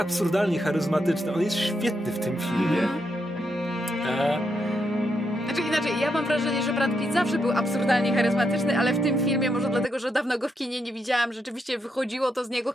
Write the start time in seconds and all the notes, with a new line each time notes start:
Already playing: F3 F4 C5
0.35 G3
1.36 G#3
2.36 A#3
3.33 A#3
3.73 D4
4.36 G#3
5.35 A#3
6.36 A#3
6.85 G#3
7.36 G3
8.84 F3
9.34 G3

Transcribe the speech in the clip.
absurdalnie charyzmatyczny. On jest świetny w tym filmie. E, Znaczy inaczej, ja mam wrażenie, że Brad Pitt zawsze był absurdalnie charyzmatyczny, ale w tym filmie, może dlatego, że dawno go w kinie nie widziałam, rzeczywiście wychodziło to z niego